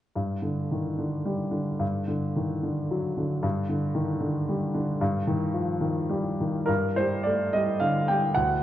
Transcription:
0.16 1.77 G2 soft
0.42 0.88 D3 soft
0.71 0.99 D#3 soft
0.98 1.43 D3 soft
1.25 1.70 G3 soft
1.51 1.80 D3 soft
1.79 3.39 G2 soft
2.08 2.52 D3 soft
2.36 2.64 D#3 soft
2.63 3.06 D3 soft
2.91 3.33 F#3 soft
3.17 3.44 D3 soft
3.43 4.96 G2 soft
3.69 4.11 D3 soft
3.94 4.21 D#3 soft
4.20 4.63 D3 soft
4.49 4.90 G3 soft
4.74 5.01 D3 soft
5.01 6.65 G2 soft
5.27 5.70 D#3 soft
5.54 5.81 F3 soft
5.81 6.27 D#3 soft
6.09 6.57 G3 soft
6.41 6.70 D#3 soft
6.66 8.31 G2 soft
6.66 6.96 A#4 medium
6.96 7.43 G3 soft
6.96 7.25 C5 medium
7.23 7.53 A3 soft
7.23 7.52 D5 soft
7.53 7.98 G3 soft
7.53 7.80 D#5 medium
7.80 8.25 D3 soft
7.80 8.08 F5 soft
8.08 8.36 G3 soft
8.08 8.36 G5 soft
8.35 8.62 D2 soft
8.35 8.62 F#5 medium

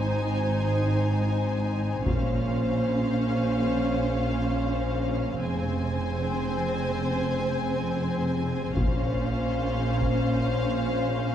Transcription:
0.00 2.02 G#1 soft
0.00 2.02 G#2 soft
0.00 2.02 C4 soft
0.00 2.02 D#4 soft
0.00 2.02 C5 soft
0.00 2.03 C5 soft
0.00 2.03 G#5 soft
2.05 5.37 A#1 medium
2.05 5.37 A#2 soft
2.05 6.21 C#3 soft
2.05 5.37 C#4 soft
2.05 5.36 C5 soft
2.05 5.23 C5 soft
2.05 5.38 F5 soft
2.05 taiko soft
5.40 8.72 F1 medium
5.40 8.73 F2 soft
5.40 8.72 C4 soft
5.40 8.71 G#4 soft
5.40 8.72 C5 soft
5.40 8.72 G#5 soft
6.23 8.75 C4 medium
8.75 11.35 A#1 medium
8.75 11.35 A#2 soft
8.75 11.35 C#4 soft
8.75 11.35 C5 soft
8.75 11.35 F5 soft
8.75 taiko medium
10.01 taiko soft

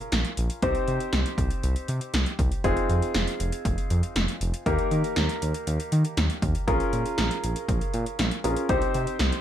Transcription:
0.00 0.59 C#4 medium
0.00 0.59 F4 medium
0.00 0.59 G#4 medium
0.00 0.59 A#4 medium
0.12 0.24 A#1 loud
0.12 snare loud
0.12 closed hi-hat medium
0.25 closed hi-hat soft
0.37 0.49 A#1 loud
0.37 closed hi-hat medium
0.50 closed hi-hat medium
0.62 0.74 C2 loud
0.62 2.60 C4 medium
0.62 2.60 D#4 medium
0.62 2.60 G4 medium
0.62 2.60 C5 medium
0.62 kick loud
0.62 closed hi-hat medium
0.75 closed hi-hat medium
0.88 0.99 C3 loud
0.88 closed hi-hat medium
1.00 closed hi-hat medium
1.13 1.25 C2 loud
1.13 snare loud
1.13 closed hi-hat medium
1.26 closed hi-hat medium
1.38 1.50 C2 medium
1.38 kick medium
1.38 closed hi-hat medium
1.51 closed hi-hat medium
1.63 1.75 C2 loud
1.63 closed hi-hat medium
1.76 closed hi-hat soft
1.88 2.00 C3 loud
1.88 closed hi-hat medium
2.01 closed hi-hat soft
2.14 2.25 C2 medium
2.14 snare loud
2.14 closed hi-hat medium
2.26 closed hi-hat soft
2.39 2.50 C2 loud
2.39 kick medium
2.39 closed hi-hat medium
2.52 closed hi-hat medium
2.64 2.76 F1 loud
2.64 4.62 C4 medium
2.64 4.62 D#4 medium
2.64 4.62 F4 medium
2.64 4.62 G#4 medium
2.64 kick loud
2.64 closed hi-hat medium
2.77 closed hi-hat medium
2.89 3.01 F2 loud
2.89 closed hi-hat medium
3.02 closed hi-hat soft
3.15 3.26 F1 loud
3.15 snare loud
3.15 closed hi-hat medium
3.27 closed hi-hat medium
3.40 3.51 F1 loud
3.40 closed hi-hat medium
3.52 closed hi-hat medium
3.65 3.77 F1 medium
3.65 kick medium
3.65 closed hi-hat medium
3.78 closed hi-hat medium
3.90 4.02 F2 loud
3.90 closed hi-hat medium
4.03 closed hi-hat soft
4.16 4.27 F1 medium
4.16 snare loud
4.16 closed hi-hat medium
4.28 closed hi-hat soft
4.41 4.52 F1 loud
4.41 closed hi-hat medium
4.54 closed hi-hat medium
4.66 4.78 D#2 loud
4.66 6.64 A#3 medium
4.66 6.64 D#4 medium
4.66 6.64 G4 medium
4.66 6.64 A#4 medium
4.66 kick loud
4.66 closed hi-hat medium
4.79 closed hi-hat medium
4.91 5.03 D#3 medium
4.91 closed hi-hat medium
5.04 closed hi-hat soft
5.16 5.28 D#2 loud
5.16 snare loud
5.16 closed hi-hat medium
5.29 closed hi-hat medium
5.42 5.53 D#2 medium
5.42 closed hi-hat medium
5.54 closed hi-hat medium
5.67 5.78 D#2 loud
5.67 closed hi-hat medium
5.80 closed hi-hat soft
5.92 6.04 D#3 loud
5.92 closed hi-hat medium
6.05 closed hi-hat medium
6.17 6.29 D#2 loud
6.17 snare loud
6.17 closed hi-hat medium
6.30 closed hi-hat medium
6.42 6.54 D#2 loud
6.42 kick medium
6.42 closed hi-hat medium
6.55 closed hi-hat medium
6.67 6.79 A#1 loud
6.67 8.41 C#4 medium
6.67 8.41 F4 medium
6.67 8.41 G#4 medium
6.67 8.41 A#4 medium
6.67 kick loud
6.67 closed hi-hat medium
6.80 closed hi-hat medium
6.93 7.04 A#2 loud
6.93 closed hi-hat medium
7.06 closed hi-hat soft
7.18 7.30 A#1 loud
7.18 snare loud
7.18 closed hi-hat medium
7.31 closed hi-hat medium
7.43 7.55 A#1 medium
7.43 closed hi-hat medium
7.56 closed hi-hat medium
7.69 7.80 A#1 loud
7.69 kick medium
7.69 closed hi-hat medium
7.81 closed hi-hat medium
7.94 8.05 A#2 loud
7.94 closed hi-hat medium
8.06 closed hi-hat soft
8.19 8.30 A#1 loud
8.19 snare loud
8.19 closed hi-hat medium
8.31 closed hi-hat soft
8.44 8.56 A#1 loud
8.44 8.69 C#4 medium
8.44 8.69 F4 medium
8.44 8.69 G#4 medium
8.44 8.69 A#4 medium
8.44 closed hi-hat medium
8.56 closed hi-hat medium
8.69 8.81 C2 loud
8.69 9.41 C4 medium
8.69 9.41 D#4 medium
8.69 9.41 G4 medium
8.69 9.41 C5 medium
8.69 kick loud
8.69 closed hi-hat medium
8.82 closed hi-hat medium
8.94 9.06 C3 medium
8.94 closed hi-hat medium
9.07 closed hi-hat medium
9.19 9.31 C2 loud
9.19 snare loud
9.19 closed hi-hat medium
9.32 closed hi-hat medium

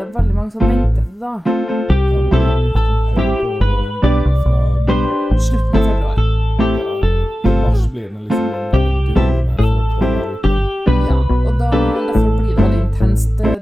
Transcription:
0.19 0.38 F1 medium
0.60 0.81 G1 medium
0.60 0.76 A3 medium
0.60 0.76 C4 medium
0.60 0.81 F4 medium
0.60 0.77 F4 medium
0.60 0.82 A4 medium
0.60 0.77 A4 medium
0.60 0.82 C5 medium
0.84 1.02 A1 medium
1.45 1.61 A3 medium
1.45 1.62 C4 medium
1.45 1.66 F4 medium
1.45 1.62 F4 medium
1.45 1.67 A4 medium
1.45 1.62 A4 medium
1.45 1.67 C5 medium
1.68 1.80 A3 medium
1.68 1.80 C4 medium
1.68 1.87 F4 medium
1.68 1.80 F4 medium
1.68 1.79 A4 medium
1.68 1.88 A4 medium
1.68 1.88 C5 medium
1.90 2.28 C2 loud
1.90 2.33 G4 medium
2.31 2.70 B1 medium
2.31 2.47 G3 medium
2.31 2.47 C4 medium
2.31 2.52 E4 medium
2.31 2.47 E4 medium
2.31 2.53 G4 medium
2.31 2.48 G4 medium
2.31 2.75 A4 medium
2.31 2.53 C5 loud
2.75 3.33 A1 medium
2.75 3.18 A4 medium
3.16 3.32 G3 medium
3.16 3.33 C4 medium
3.16 3.38 E4 medium
3.16 3.33 E4 medium
3.16 3.38 G4 medium
3.16 3.33 G4 medium
3.16 3.61 G4 medium
3.16 3.38 C5 medium
3.39 3.48 G4 soft
3.39 3.48 C5 soft
3.61 3.80 G1 medium
3.61 4.03 B4 medium
4.02 4.23 B1 medium
4.02 4.18 G3 medium
4.02 4.18 B3 medium
4.02 4.23 D4 medium
4.02 4.18 D4 medium
4.02 4.24 G4 medium
4.02 4.19 G4 loud
4.02 4.24 B4 medium
4.02 4.85 D5 loud
4.26 4.44 C2 medium
4.46 5.04 B1 medium
4.87 5.04 G3 medium
4.87 5.04 B3 medium
4.87 5.09 D4 medium
4.87 5.04 D4 medium
4.87 5.09 G4 medium
4.87 5.04 G4 medium
4.87 5.10 B4 loud
4.87 5.75 C5 medium
5.10 5.29 D4 medium
5.10 5.30 G4 medium
5.10 5.30 B4 medium
5.31 5.69 A1 loud
5.73 6.12 G1 medium
5.73 5.89 A3 medium
5.73 5.89 C4 medium
5.73 5.95 E4 medium
5.73 5.89 E4 medium
5.73 5.95 A4 medium
5.73 5.90 A4 medium
5.73 6.17 A4 medium
5.73 5.95 C5 loud
6.17 6.75 A1 medium
6.17 6.60 A4 medium
6.58 6.75 A3 medium
6.58 6.75 C4 medium
6.58 6.80 E4 medium
6.58 6.75 E4 medium
6.58 7.03 G4 medium
6.58 6.80 A4 medium
6.58 6.75 A4 loud
6.58 6.80 C5 medium
6.82 6.90 A4 soft
6.82 6.90 C5 soft
7.02 7.22 F1 loud
7.02 7.84 A4 medium
7.44 7.65 G1 medium
7.44 7.60 A3 medium
7.44 7.60 C4 medium
7.44 7.66 F4 medium
7.44 7.60 F4 medium
7.44 7.66 A4 medium
7.44 7.61 A4 medium
7.44 7.66 C5 loud
7.67 7.86 A1 medium
8.30 8.46 A3 medium
8.30 8.46 C4 medium
8.30 8.51 F4 medium
8.30 8.46 F4 medium
8.30 8.52 A4 medium
8.30 8.46 A4 medium
8.30 8.52 C5 medium
8.53 8.72 F4 medium
8.53 8.72 A4 medium
8.53 8.72 C5 medium
8.73 9.12 C2 loud
8.73 8.99 C3 medium
8.73 9.16 G4 medium
9.15 9.55 B1 medium
9.15 9.42 B2 medium
9.15 9.31 G3 loud
9.15 9.31 C4 medium
9.15 9.37 E4 medium
9.15 9.32 E4 medium
9.15 9.37 G4 medium
9.15 9.32 G4 loud
9.15 9.28 A4 medium
9.15 9.37 C5 loud
9.59 10.17 A1 medium
9.59 9.84 A2 medium
9.59 10.40 A4 medium
10.01 10.17 G3 medium
10.01 10.17 C4 medium
10.01 10.22 E4 medium
10.01 10.17 E4 medium
10.01 10.22 G4 medium
10.01 10.17 G4 medium
10.01 10.22 C5 loud
10.24 10.32 G4 soft
10.24 10.32 C5 soft
10.44 10.65 G1 loud
10.44 10.58 G2 medium
10.44 10.87 G4 medium
10.86 11.08 B1 medium
10.86 11.00 B2 medium
10.86 11.02 G3 medium
10.86 11.03 B3 medium
10.86 11.08 D4 medium
10.86 11.03 D4 medium
10.86 11.08 G4 medium
10.86 11.03 G4 medium
10.86 11.08 B4 medium
10.86 11.72 B4 loud
11.09 11.28 C2 medium
11.09 11.22 C3 medium
11.30 11.89 B1 medium
11.30 11.55 B2 medium
11.72 11.88 G3 medium
11.72 11.89 B3 medium
11.72 11.93 D4 medium
11.72 11.89 D4 medium
11.72 11.94 G4 medium
11.72 11.89 G4 medium
11.72 13.40 A4 medium
11.72 11.94 B4 loud
11.94 12.14 D4 medium
11.94 12.14 G4 medium
11.94 12.14 B4 medium
12.15 12.54 A1 loud
12.15 12.41 A2 medium
12.58 12.97 G1 medium
12.58 12.84 G2 medium
12.58 12.74 A3 medium
12.58 12.74 C4 medium
12.58 12.79 E4 loud
12.58 12.74 E4 medium
12.58 12.79 A4 medium
12.58 12.74 A4 loud
12.58 12.80 C5 loud
13.01 13.55 A1 medium
13.01 13.26 A2 medium
13.43 13.55 A3 medium
13.43 13.55 C4 medium
13.43 13.55 E4 medium
13.43 13.55 A4 medium
13.43 13.55 C5 medium

